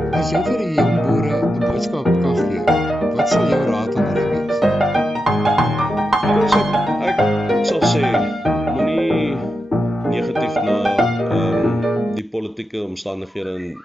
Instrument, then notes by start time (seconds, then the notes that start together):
upright piano
0.01 G4 A#4
0.13 D#2 D#3 D#5 G5
0.35 F5
0.45 G3 A#3 D#4 A#4 D#5
0.78 A#1 A#2 D5 F5
0.96 A#4 D#5
1.08 A1 A2
1.30 A#4 D5
1.42 A#1 A#2
1.61 A#4 D5
1.73 G#3 A#3 F4
2.05 F2 F3 G4 A#4
2.25 F4 G#4
2.37 G#3 A#3 D4 F4 G4
2.56 F4 G#4
2.67 D#2 D#3 A#4 F5
2.89 D#5
3.01 G3 A#3 D#4 A#4 D5
3.19 D5 F5
3.31 A#1 A#2 A#4 D#5
3.52 G4 C5
3.65 G3 A#3 D#4
3.87 G4 A#4
3.97 G1 G2
4.15 G4 A#4
4.30 D#3 A#3 D#4
4.49 A#4 D5
4.62 G1 G2 C5 D#5
4.81 D5 F5
4.94 D#3 A#3 D#4 D#5 G5
5.15 A#5
5.26 G#1 G#2 G#5 C6
5.45 F5 G#5
5.58 D#1 D#2 G#5 C6
5.78 A#5 D6
5.90 D#3 G#3 D#4
5.97 G5 A#5
6.13 G#5 C6
6.23 G#1 G#2
6.28 F5 G#5
6.41 A#5
6.52 G1 G2 G#5 C6
6.73 F5 G#5
6.87 D#3 A#3 D#4 G5 A#5
7.07 G5
7.18 G#1 G#2 C5 F5
7.49 G#3 C4 F4 A#4
7.68 G#4 C5
7.81 A#1 A#2 F5 G#5
8.03 G5
8.14 G#3 A#3 D4 D5 F5
8.45 D#2 D#3 D#5 G5
8.67 F5
8.79 G3 A#3 D#4 A#4 D#5
8.98 G#4 C5
9.10 A#1 A#2 G4 A#4
9.41 G3 A#3 D#4
9.71 A#1 A#2
10.04 F3 A#3 D4 F4 G#4
10.22 A#4
10.35 D#3 G4 A#4 D#5 G5
10.56 F5
10.67 G3 A#3 D#4 G4 A#4 D#5
10.85 G5
10.98 A#2 F5
11.19 G4 A#4 D#5
11.31 A1 A2
11.52 G#4 A#4 D5
11.64 A#2 D4
11.82 G#4 A#4 D5
11.96 G#3 A#3 F4